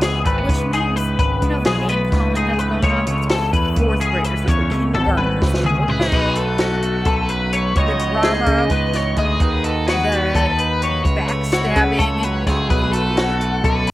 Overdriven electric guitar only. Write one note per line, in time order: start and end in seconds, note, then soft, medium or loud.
5.90 6.13 G#4 medium
6.14 6.37 G#4 medium
6.37 7.08 A4 medium
7.09 7.78 B4 medium
7.78 9.17 D#5 loud
9.18 9.40 G#4 medium
9.41 9.63 G#4 medium
9.65 9.88 A4 medium
9.88 10.32 B4 loud
10.34 11.04 B4 medium
11.04 11.27 C#5 medium
11.28 11.76 C#5 medium
11.76 11.98 B4 medium
11.99 12.43 C#5 medium
12.47 12.68 G#4 medium
12.69 12.92 G#4 medium
12.93 13.65 A4 medium
13.66 13.90 B4 medium